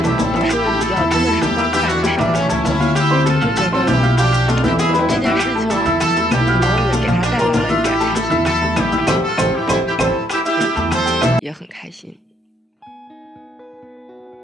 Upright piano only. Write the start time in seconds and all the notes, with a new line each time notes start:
0.04 A3 A4 A5
0.36 E4 E5 E6
0.66 A3 A4 A5
0.97 E4 E5 E6
1.28 A3 A4 A5
1.58 E4 E5 E6
1.74 E3 E4 E5
2.04 G3 G4 G5
2.19 E3 E4 E5
2.49 A3 A4 A5
2.80 F4 F5 F6
3.11 C4 C5 C6
3.42 F4 F5 F6
3.72 C4 C5 C6
4.03 F4 F5 F6
4.19 F3 F4 F5
4.48 A3 A4 A5
4.63 E3 E4 E5
4.94 B3 B4 B5
5.25 E4 E5 E6
5.55 A3 A4 A5
5.86 E4 E5 E6
6.16 A3 A4 A5
6.47 F4 F5 F6
6.62 F3 F4 F5
6.92 A3 A4 A5
7.07 F3 F4 F5
7.38 A#3 A#4 A#5
7.69 E4 E5 E6
8.00 A3 A4 A5
8.30 E4 E5 E6
8.62 A3 A4 A5
8.92 E4 E5 E6
9.08 G4 A4 C5
9.38 G4 A4 C5
9.69 G4 A4 C5
9.99 G4 A4 C5
10.45 E4 E5 E6
10.76 A3 A4 A5
11.05 G3 G4 G5
11.21 E3 E4 E5